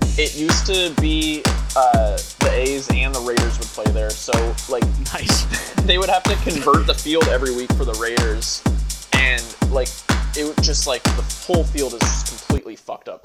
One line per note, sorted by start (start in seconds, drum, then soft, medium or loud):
0.02 kick loud
0.02 closed hi-hat medium
0.02 crash loud
0.02 ride medium
0.02 shaker soft
0.14 shaker soft
0.26 open hi-hat loud
0.26 ride medium
0.26 shaker medium
0.38 closed hi-hat medium
0.38 shaker soft
0.50 kick loud
0.50 clap loud
0.50 closed hi-hat medium
0.50 ride medium
0.50 shaker soft
0.62 shaker soft
0.74 open hi-hat loud
0.74 ride medium
0.74 shaker medium
0.86 closed hi-hat medium
0.86 shaker soft
0.98 kick loud
0.98 closed hi-hat medium
0.98 ride medium
0.98 shaker soft
1.10 shaker soft
1.22 open hi-hat loud
1.22 ride medium
1.22 shaker medium
1.34 closed hi-hat medium
1.34 shaker soft
1.46 kick loud
1.46 clap loud
1.46 closed hi-hat medium
1.46 ride medium
1.46 shaker soft
1.58 closed hi-hat soft
1.58 shaker soft
1.70 open hi-hat medium
1.70 ride medium
1.70 shaker medium
1.82 closed hi-hat medium
1.82 shaker soft
1.94 kick loud
1.94 closed hi-hat medium
1.94 ride medium
1.94 shaker soft
2.06 shaker soft
2.18 open hi-hat loud
2.18 ride medium
2.18 shaker medium
2.30 closed hi-hat medium
2.30 shaker soft
2.42 kick loud
2.42 clap loud
2.42 closed hi-hat medium
2.42 ride medium
2.42 shaker soft
2.54 shaker soft
2.66 open hi-hat loud
2.66 ride medium
2.66 shaker medium
2.78 closed hi-hat medium
2.78 shaker soft
2.90 kick loud
2.90 closed hi-hat medium
2.90 ride medium
2.90 shaker soft
3.02 shaker soft
3.14 open hi-hat loud
3.14 ride medium
3.14 shaker medium
3.26 closed hi-hat medium
3.26 shaker soft
3.38 kick loud
3.38 clap loud
3.38 closed hi-hat medium
3.38 ride medium
3.38 shaker soft
3.50 closed hi-hat soft
3.50 shaker soft
3.62 open hi-hat medium
3.62 ride medium
3.62 shaker medium
3.74 closed hi-hat medium
3.74 shaker soft
3.86 kick loud
3.86 closed hi-hat medium
3.86 ride medium
3.86 shaker soft
3.98 shaker soft
4.10 open hi-hat loud
4.10 ride medium
4.10 shaker medium
4.22 closed hi-hat medium
4.22 shaker soft
4.34 kick loud
4.34 clap loud
4.34 closed hi-hat medium
4.34 ride medium
4.34 shaker soft
4.46 shaker soft
4.58 open hi-hat loud
4.58 ride medium
4.58 shaker medium
4.70 closed hi-hat medium
4.70 shaker soft
4.82 kick loud
4.82 closed hi-hat medium
4.82 ride medium
4.82 shaker soft
4.94 shaker soft
5.06 open hi-hat loud
5.06 ride medium
5.06 shaker medium
5.18 closed hi-hat medium
5.18 shaker soft
5.30 kick loud
5.30 clap loud
5.30 closed hi-hat medium
5.30 ride medium
5.30 shaker soft
5.42 closed hi-hat soft
5.42 shaker soft
5.54 open hi-hat loud
5.54 ride medium
5.54 shaker medium
5.66 closed hi-hat medium
5.66 shaker soft
5.78 kick loud
5.78 closed hi-hat medium
5.78 ride medium
5.78 shaker soft
5.90 shaker soft
6.02 open hi-hat loud
6.02 ride medium
6.02 shaker medium
6.14 closed hi-hat medium
6.14 shaker soft
6.26 kick loud
6.26 clap loud
6.26 closed hi-hat medium
6.26 ride medium
6.26 shaker soft
6.38 closed hi-hat soft
6.38 shaker soft
6.50 open hi-hat loud
6.50 ride medium
6.50 shaker medium
6.62 closed hi-hat soft
6.62 shaker soft
6.74 kick loud
6.74 closed hi-hat medium
6.74 ride medium
6.74 shaker soft
6.86 shaker soft
6.98 open hi-hat loud
6.98 ride medium
6.98 shaker medium
7.10 closed hi-hat medium
7.10 shaker soft
7.22 kick loud
7.22 clap loud
7.22 closed hi-hat medium
7.22 ride medium
7.22 shaker soft
7.34 closed hi-hat soft
7.34 shaker soft
7.46 open hi-hat medium
7.46 ride medium
7.46 shaker medium
7.58 closed hi-hat medium
7.58 shaker soft
7.70 kick loud
7.70 closed hi-hat medium
7.70 ride medium
7.70 shaker soft
7.82 shaker soft
7.94 open hi-hat loud
7.94 ride medium
7.94 shaker medium
8.06 closed hi-hat medium
8.06 shaker soft
8.18 kick loud
8.18 clap loud
8.18 closed hi-hat medium
8.18 ride medium
8.18 shaker soft
8.30 shaker soft
8.42 open hi-hat loud
8.42 ride medium
8.42 shaker medium
8.54 closed hi-hat medium
8.54 shaker soft
8.66 kick loud
8.66 closed hi-hat medium
8.66 ride medium
8.66 shaker soft
8.78 shaker soft
8.90 open hi-hat loud
8.90 ride medium
8.90 shaker medium
9.02 closed hi-hat medium
9.02 shaker soft
9.14 kick loud
9.14 clap loud
9.14 closed hi-hat medium
9.14 ride medium
9.14 shaker soft
9.26 closed hi-hat soft
9.26 shaker soft
9.38 open hi-hat medium
9.38 ride medium
9.38 shaker medium
9.50 closed hi-hat medium
9.50 shaker soft
9.62 kick loud
9.62 closed hi-hat medium
9.62 ride medium
9.62 shaker soft
9.74 shaker soft
9.86 open hi-hat loud
9.86 ride medium
9.86 shaker medium
9.98 closed hi-hat medium
9.98 shaker soft
10.10 kick loud
10.10 clap loud
10.10 closed hi-hat medium
10.10 ride medium
10.10 shaker soft
10.22 shaker soft
10.34 open hi-hat loud
10.34 ride medium
10.34 shaker medium
10.46 closed hi-hat medium
10.46 shaker soft
10.58 kick loud
10.58 closed hi-hat medium
10.58 ride medium
10.58 shaker soft
10.70 shaker soft
10.82 open hi-hat loud
10.82 ride medium
10.82 shaker medium
10.94 closed hi-hat medium
10.94 shaker soft
11.06 kick loud
11.06 clap loud
11.06 closed hi-hat medium
11.06 ride medium
11.06 shaker soft
11.18 closed hi-hat soft
11.18 shaker soft
11.30 open hi-hat medium
11.30 ride medium
11.30 shaker medium
11.42 closed hi-hat medium
11.42 shaker soft
11.54 kick loud
11.54 closed hi-hat medium
11.54 ride medium
11.54 shaker soft
11.66 shaker soft
11.78 open hi-hat loud
11.78 ride medium
11.78 shaker medium
11.90 closed hi-hat medium
11.90 shaker soft
12.02 kick loud
12.02 clap loud
12.02 closed hi-hat medium
12.02 ride medium
12.02 shaker soft
12.14 shaker soft
12.26 open hi-hat medium
12.26 ride medium
12.26 shaker medium
12.38 closed hi-hat medium
12.38 shaker soft
12.50 kick loud
12.50 closed hi-hat medium
12.50 ride medium
12.50 shaker soft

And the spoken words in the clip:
It used to be. Uh, the A's and the Raiders would play there, so like Nice. they would have to convert the field every week for the Raiders, and like it would just like the whole field is just completely fucked up.